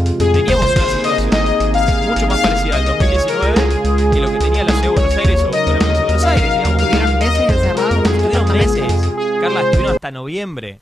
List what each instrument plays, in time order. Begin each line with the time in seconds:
Already playing: analog synth bass F2, analog synth pad C3 F3 G#3 F4
0.06 closed hi-hat
0.20 analog synth bass F2, analog polysynth G#4, closed hi-hat, high tom
0.34 closed hi-hat, mid tom
0.48 analog synth bass F#1, analog polysynth C5, closed hi-hat, mid tom
0.62 closed hi-hat, floor tom
0.76 analog synth bass G#1, analog synth pad C3 A#3 D#4 G#4, kick, closed hi-hat, crash
0.90 closed hi-hat
1.04 analog polysynth D#5, closed hi-hat
1.18 analog synth bass G#1, closed hi-hat
1.32 analog synth bass G#1, analog polysynth D#5, snare, closed hi-hat
1.46 closed hi-hat
1.60 analog synth bass G#1, closed hi-hat
1.74 analog polysynth F5, closed hi-hat
1.88 kick, closed hi-hat
2.02 closed hi-hat
2.16 analog synth bass G#1, closed hi-hat
2.30 analog polysynth F5, closed hi-hat
2.44 analog synth bass F#1, snare, closed hi-hat
2.59 closed hi-hat
2.72 analog synth bass C2, analog polysynth D#5, closed hi-hat
2.86 closed hi-hat
3.00 analog synth bass C#2, analog synth pad C#3 G#3 F4 G#4, analog polysynth C#5, kick, closed hi-hat
3.15 closed hi-hat
3.28 analog polysynth A#4, closed hi-hat
3.42 analog synth bass C#2, closed hi-hat
3.56 analog synth bass C#2, analog polysynth G#4, snare, closed hi-hat
3.71 closed hi-hat
3.84 analog synth bass C#2, closed hi-hat
3.98 closed hi-hat
4.12 kick, closed hi-hat
4.27 closed hi-hat
4.40 analog synth bass C#2, closed hi-hat
4.54 closed hi-hat
4.68 analog synth bass C2, analog polysynth G#4, snare, closed hi-hat
4.83 closed hi-hat
4.97 analog synth bass C#2, analog polysynth C#5, kick, closed hi-hat
5.11 closed hi-hat
5.25 analog synth bass D#2, analog synth pad F#3 D#4 A#4, kick, closed hi-hat
5.39 closed hi-hat
5.53 analog polysynth D#5, closed hi-hat
5.67 analog synth bass D#2, closed hi-hat
5.80 analog synth bass D#2, analog polysynth D#5, snare, closed hi-hat
5.95 closed hi-hat
6.09 analog synth bass D#2, closed hi-hat
6.23 analog polysynth F5, closed hi-hat
6.37 kick, closed hi-hat
6.51 closed hi-hat
6.65 analog synth bass D#2, closed hi-hat
6.79 analog polysynth F5, closed hi-hat
6.93 analog synth bass C#2, snare, closed hi-hat
7.07 closed hi-hat
7.21 analog synth bass D#2, analog polysynth D#5, closed hi-hat
7.35 closed hi-hat
7.49 analog synth bass F2, analog synth pad C3 G#3 F4 G#4, analog polysynth C5, kick, closed hi-hat
7.63 closed hi-hat
7.77 analog polysynth A#4, closed hi-hat
7.91 analog synth bass F2, closed hi-hat
8.05 analog synth bass F2, analog polysynth G#4, snare, closed hi-hat
8.19 closed hi-hat
8.33 analog synth bass F2, closed hi-hat
8.47 closed hi-hat
8.61 kick, closed hi-hat
8.75 closed hi-hat
8.89 analog synth bass F2, closed hi-hat
9.03 closed hi-hat
9.17 analog polysynth G#4
9.45 analog polysynth C5
9.73 analog synth bass G#1, analog synth pad A#3 D#4, kick, closed hi-hat
9.87 closed hi-hat